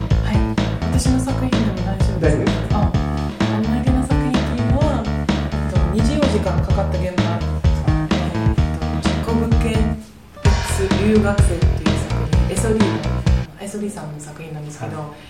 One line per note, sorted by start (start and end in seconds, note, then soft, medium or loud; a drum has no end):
0.10 0.28 A1 medium
0.10 kick loud
0.10 open hi-hat medium
0.33 0.51 A2 medium
0.33 kick medium
0.33 open hi-hat soft
0.57 0.74 A1 medium
0.57 snare medium
0.57 open hi-hat medium
0.81 0.98 E2 medium
0.81 open hi-hat soft
0.94 kick medium
1.05 1.22 A1 medium
1.05 kick medium
1.05 open hi-hat medium
1.29 1.45 A1 medium
1.29 open hi-hat soft
1.52 1.69 A1 medium
1.52 snare loud
1.52 open hi-hat medium
1.77 1.93 A1 medium
1.77 open hi-hat soft
2.00 2.16 A1 medium
2.00 kick loud
2.00 open hi-hat medium
2.23 2.40 A1 medium
2.23 kick medium
2.23 open hi-hat soft
2.46 2.64 A1 medium
2.46 snare loud
2.46 open hi-hat medium
2.70 2.87 E2 medium
2.70 kick medium
2.70 open hi-hat soft
2.82 kick medium
2.94 3.26 D2 medium
2.94 kick medium
2.94 open hi-hat medium
3.17 open hi-hat soft
3.29 snare soft
3.40 3.58 A2 medium
3.40 snare medium
3.40 open hi-hat medium
3.63 3.81 D2 medium
3.63 open hi-hat soft
3.87 4.04 D2 medium
3.87 kick medium
3.87 open hi-hat medium
4.11 4.28 D3 medium
4.11 kick medium
4.11 open hi-hat soft
4.34 4.52 D2 medium
4.34 snare medium
4.34 open hi-hat medium
4.58 4.75 A2 medium
4.58 open hi-hat soft
4.70 kick medium
4.81 4.98 D2 medium
4.81 kick medium
4.81 open hi-hat medium
5.05 5.23 D2 medium
5.05 open hi-hat soft
5.29 5.46 D2 medium
5.29 snare loud
5.29 open hi-hat medium
5.52 5.69 D2 medium
5.52 open hi-hat soft
5.76 5.92 D2 medium
5.76 kick loud
5.76 open hi-hat medium
5.99 6.16 D2 medium
5.99 kick medium
5.99 open hi-hat soft
6.23 6.40 E2 medium
6.23 snare loud
6.23 open hi-hat medium
6.46 6.62 D#2 medium
6.46 open hi-hat soft
6.58 kick medium
6.70 7.03 D#2 medium
6.70 kick medium
6.70 open hi-hat medium
6.94 open hi-hat soft
7.18 7.34 A2 medium
7.18 snare loud
7.18 open hi-hat medium
7.40 7.57 D#2 medium
7.40 open hi-hat soft
7.64 7.80 D#2 medium
7.64 kick medium
7.64 open hi-hat medium
7.87 8.04 D#3 medium
7.87 kick medium
7.87 open hi-hat soft
8.11 8.27 D#2 medium
8.11 snare loud
8.11 open hi-hat medium
8.34 8.51 A2 medium
8.34 open hi-hat soft
8.46 kick medium
8.58 8.74 D#2 medium
8.58 kick medium
8.58 open hi-hat medium
8.81 8.98 D#2 medium
8.81 open hi-hat soft
8.93 snare soft
9.05 9.21 D#2 medium
9.05 snare medium
9.05 open hi-hat medium
9.28 9.44 D#2 medium
9.28 open hi-hat soft
9.52 9.68 D#2 medium
9.52 kick loud
9.52 open hi-hat medium
9.74 9.91 D#2 medium
9.74 kick medium
9.74 open hi-hat soft
10.45 10.60 E1 medium
10.45 kick loud
10.45 crash loud
10.45 ride medium
10.68 10.83 E1 medium
10.68 ride medium
10.91 11.06 E1 medium
10.91 snare loud
10.91 ride medium
11.15 11.30 E1 medium
11.15 ride medium
11.38 11.53 E1 medium
11.38 kick loud
11.38 ride medium
11.62 11.77 E1 medium
11.62 kick medium
11.62 ride medium
11.86 12.01 E1 medium
11.86 snare loud
11.86 ride medium
12.10 12.24 A#1 medium
12.10 ride medium
12.33 12.47 B1 medium
12.33 kick loud
12.33 ride medium
12.57 12.71 B1 medium
12.57 ride medium
12.80 12.94 A2 medium
12.80 snare loud
12.80 ride loud
12.92 snare soft
13.03 13.18 B1 medium
13.03 ride medium
13.26 13.41 B1 medium
13.26 kick loud
13.26 ride loud